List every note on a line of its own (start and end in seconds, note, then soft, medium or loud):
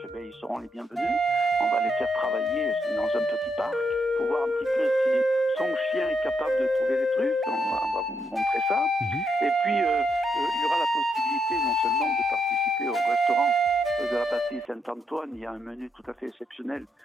0.96 1.91 F5 medium
1.90 2.81 D#5 medium
2.81 3.74 D5 medium
3.73 4.64 A#4 medium
4.64 5.54 C5 medium
5.56 6.45 D#5 medium
6.45 7.45 C5 medium
7.43 8.08 A5 medium
8.36 9.28 G5 medium
9.27 10.25 F5 medium
10.24 11.14 A#5 medium
11.14 12.03 A5 medium
12.02 12.93 G5 loud
12.94 13.83 F5 medium
13.85 14.48 D5 loud